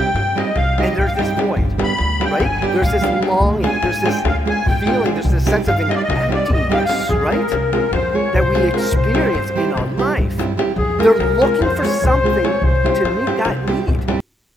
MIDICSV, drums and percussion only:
0, 0, Header, 1, 2, 480
1, 0, Start_track
1, 0, Key_signature, -3, "minor"
1, 0, Tempo, 408998
1, 1848, Time_signature, 9, 3, 24, 8
1, 8320, Key_signature, -4, "minor"
1, 16670, End_track
2, 0, Start_track
2, 0, Title_t, "Davul"
2, 69, Note_on_c, 9, 37, 22
2, 184, Note_off_c, 9, 37, 0
2, 184, Note_on_c, 9, 37, 59
2, 301, Note_off_c, 9, 37, 0
2, 321, Note_on_c, 9, 37, 23
2, 438, Note_off_c, 9, 37, 0
2, 444, Note_on_c, 9, 37, 64
2, 561, Note_off_c, 9, 37, 0
2, 653, Note_on_c, 9, 37, 60
2, 653, Note_on_c, 9, 43, 53
2, 770, Note_off_c, 9, 37, 0
2, 770, Note_off_c, 9, 43, 0
2, 917, Note_on_c, 9, 37, 58
2, 1034, Note_off_c, 9, 37, 0
2, 1036, Note_on_c, 9, 37, 29
2, 1153, Note_off_c, 9, 37, 0
2, 1154, Note_on_c, 9, 43, 93
2, 1271, Note_off_c, 9, 43, 0
2, 1395, Note_on_c, 9, 37, 62
2, 1512, Note_off_c, 9, 37, 0
2, 1523, Note_on_c, 9, 37, 19
2, 1630, Note_off_c, 9, 37, 0
2, 1630, Note_on_c, 9, 37, 68
2, 1748, Note_off_c, 9, 37, 0
2, 1850, Note_on_c, 9, 43, 93
2, 1968, Note_off_c, 9, 43, 0
2, 2106, Note_on_c, 9, 37, 74
2, 2223, Note_off_c, 9, 37, 0
2, 2224, Note_on_c, 9, 37, 25
2, 2329, Note_off_c, 9, 37, 0
2, 2329, Note_on_c, 9, 37, 50
2, 2446, Note_off_c, 9, 37, 0
2, 2595, Note_on_c, 9, 37, 68
2, 2712, Note_off_c, 9, 37, 0
2, 2818, Note_on_c, 9, 37, 77
2, 2818, Note_on_c, 9, 43, 77
2, 2935, Note_off_c, 9, 37, 0
2, 2935, Note_off_c, 9, 43, 0
2, 3077, Note_on_c, 9, 37, 64
2, 3195, Note_off_c, 9, 37, 0
2, 3199, Note_on_c, 9, 37, 27
2, 3305, Note_on_c, 9, 43, 99
2, 3317, Note_off_c, 9, 37, 0
2, 3423, Note_off_c, 9, 43, 0
2, 3564, Note_on_c, 9, 37, 76
2, 3677, Note_off_c, 9, 37, 0
2, 3677, Note_on_c, 9, 37, 22
2, 3785, Note_off_c, 9, 37, 0
2, 3785, Note_on_c, 9, 37, 74
2, 3903, Note_off_c, 9, 37, 0
2, 3992, Note_on_c, 9, 43, 97
2, 4110, Note_off_c, 9, 43, 0
2, 4272, Note_on_c, 9, 37, 77
2, 4389, Note_off_c, 9, 37, 0
2, 4389, Note_on_c, 9, 37, 28
2, 4490, Note_off_c, 9, 37, 0
2, 4490, Note_on_c, 9, 37, 75
2, 4607, Note_off_c, 9, 37, 0
2, 4637, Note_on_c, 9, 37, 23
2, 4754, Note_off_c, 9, 37, 0
2, 4760, Note_on_c, 9, 37, 78
2, 4878, Note_off_c, 9, 37, 0
2, 4989, Note_on_c, 9, 37, 91
2, 4989, Note_on_c, 9, 43, 70
2, 5107, Note_off_c, 9, 37, 0
2, 5107, Note_off_c, 9, 43, 0
2, 5251, Note_on_c, 9, 37, 67
2, 5362, Note_off_c, 9, 37, 0
2, 5362, Note_on_c, 9, 37, 29
2, 5472, Note_on_c, 9, 43, 108
2, 5479, Note_off_c, 9, 37, 0
2, 5590, Note_off_c, 9, 43, 0
2, 5716, Note_on_c, 9, 37, 72
2, 5817, Note_off_c, 9, 37, 0
2, 5817, Note_on_c, 9, 37, 23
2, 5934, Note_off_c, 9, 37, 0
2, 5935, Note_on_c, 9, 37, 72
2, 6053, Note_off_c, 9, 37, 0
2, 6164, Note_on_c, 9, 43, 89
2, 6281, Note_off_c, 9, 43, 0
2, 6417, Note_on_c, 9, 37, 77
2, 6535, Note_off_c, 9, 37, 0
2, 6548, Note_on_c, 9, 37, 29
2, 6665, Note_off_c, 9, 37, 0
2, 6670, Note_on_c, 9, 37, 57
2, 6788, Note_off_c, 9, 37, 0
2, 6939, Note_on_c, 9, 37, 73
2, 7051, Note_off_c, 9, 37, 0
2, 7051, Note_on_c, 9, 37, 28
2, 7156, Note_off_c, 9, 37, 0
2, 7156, Note_on_c, 9, 37, 78
2, 7156, Note_on_c, 9, 43, 74
2, 7274, Note_off_c, 9, 37, 0
2, 7274, Note_off_c, 9, 43, 0
2, 7420, Note_on_c, 9, 37, 69
2, 7537, Note_off_c, 9, 37, 0
2, 7631, Note_on_c, 9, 43, 109
2, 7748, Note_off_c, 9, 43, 0
2, 7883, Note_on_c, 9, 37, 84
2, 7982, Note_off_c, 9, 37, 0
2, 7982, Note_on_c, 9, 37, 29
2, 8091, Note_off_c, 9, 37, 0
2, 8091, Note_on_c, 9, 37, 69
2, 8209, Note_off_c, 9, 37, 0
2, 8324, Note_on_c, 9, 43, 100
2, 8442, Note_off_c, 9, 43, 0
2, 8464, Note_on_c, 9, 37, 27
2, 8581, Note_off_c, 9, 37, 0
2, 8594, Note_on_c, 9, 37, 63
2, 8712, Note_off_c, 9, 37, 0
2, 8823, Note_on_c, 9, 37, 68
2, 8940, Note_off_c, 9, 37, 0
2, 9071, Note_on_c, 9, 37, 69
2, 9189, Note_off_c, 9, 37, 0
2, 9305, Note_on_c, 9, 37, 79
2, 9305, Note_on_c, 9, 43, 77
2, 9422, Note_off_c, 9, 37, 0
2, 9422, Note_off_c, 9, 43, 0
2, 9792, Note_on_c, 9, 43, 99
2, 9909, Note_off_c, 9, 43, 0
2, 10035, Note_on_c, 9, 37, 70
2, 10152, Note_off_c, 9, 37, 0
2, 10257, Note_on_c, 9, 37, 59
2, 10363, Note_off_c, 9, 37, 0
2, 10363, Note_on_c, 9, 37, 24
2, 10470, Note_on_c, 9, 43, 94
2, 10481, Note_off_c, 9, 37, 0
2, 10587, Note_off_c, 9, 43, 0
2, 10618, Note_on_c, 9, 37, 27
2, 10735, Note_off_c, 9, 37, 0
2, 10735, Note_on_c, 9, 37, 79
2, 10853, Note_off_c, 9, 37, 0
2, 10971, Note_on_c, 9, 37, 52
2, 11088, Note_off_c, 9, 37, 0
2, 11471, Note_on_c, 9, 37, 67
2, 11471, Note_on_c, 9, 43, 61
2, 11588, Note_off_c, 9, 37, 0
2, 11588, Note_off_c, 9, 43, 0
2, 11728, Note_on_c, 9, 37, 54
2, 11846, Note_off_c, 9, 37, 0
2, 11941, Note_on_c, 9, 43, 93
2, 12058, Note_off_c, 9, 43, 0
2, 12199, Note_on_c, 9, 37, 66
2, 12316, Note_off_c, 9, 37, 0
2, 12430, Note_on_c, 9, 37, 69
2, 12547, Note_off_c, 9, 37, 0
2, 12552, Note_on_c, 9, 37, 24
2, 12646, Note_on_c, 9, 43, 79
2, 12669, Note_off_c, 9, 37, 0
2, 12763, Note_off_c, 9, 43, 0
2, 12780, Note_on_c, 9, 37, 24
2, 12898, Note_off_c, 9, 37, 0
2, 12911, Note_on_c, 9, 37, 70
2, 13028, Note_off_c, 9, 37, 0
2, 13147, Note_on_c, 9, 37, 68
2, 13265, Note_off_c, 9, 37, 0
2, 13399, Note_on_c, 9, 37, 73
2, 13516, Note_off_c, 9, 37, 0
2, 13636, Note_on_c, 9, 37, 71
2, 13636, Note_on_c, 9, 43, 63
2, 13753, Note_off_c, 9, 37, 0
2, 13753, Note_off_c, 9, 43, 0
2, 13904, Note_on_c, 9, 37, 60
2, 14021, Note_off_c, 9, 37, 0
2, 14128, Note_on_c, 9, 43, 114
2, 14246, Note_off_c, 9, 43, 0
2, 14392, Note_on_c, 9, 37, 62
2, 14509, Note_off_c, 9, 37, 0
2, 14608, Note_on_c, 9, 37, 67
2, 14723, Note_off_c, 9, 37, 0
2, 14723, Note_on_c, 9, 37, 28
2, 14829, Note_on_c, 9, 43, 93
2, 14841, Note_off_c, 9, 37, 0
2, 14946, Note_off_c, 9, 43, 0
2, 14972, Note_on_c, 9, 37, 28
2, 15089, Note_off_c, 9, 37, 0
2, 15092, Note_on_c, 9, 37, 75
2, 15209, Note_off_c, 9, 37, 0
2, 15214, Note_on_c, 9, 37, 26
2, 15320, Note_off_c, 9, 37, 0
2, 15320, Note_on_c, 9, 37, 71
2, 15437, Note_off_c, 9, 37, 0
2, 15455, Note_on_c, 9, 37, 26
2, 15572, Note_off_c, 9, 37, 0
2, 15575, Note_on_c, 9, 37, 73
2, 15685, Note_off_c, 9, 37, 0
2, 15685, Note_on_c, 9, 37, 28
2, 15785, Note_off_c, 9, 37, 0
2, 15785, Note_on_c, 9, 37, 77
2, 15902, Note_off_c, 9, 37, 0
2, 15923, Note_on_c, 9, 37, 28
2, 16040, Note_off_c, 9, 37, 0
2, 16051, Note_on_c, 9, 37, 65
2, 16168, Note_off_c, 9, 37, 0
2, 16290, Note_on_c, 9, 43, 111
2, 16408, Note_off_c, 9, 43, 0
2, 16417, Note_on_c, 9, 37, 30
2, 16529, Note_off_c, 9, 37, 0
2, 16529, Note_on_c, 9, 37, 74
2, 16647, Note_off_c, 9, 37, 0
2, 16670, End_track
0, 0, End_of_file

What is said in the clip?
And there's this void, right? There's this longing, there's this feeling, there's this sense of an emptiness, right? That we experience in our life. They're looking for something to meet that need,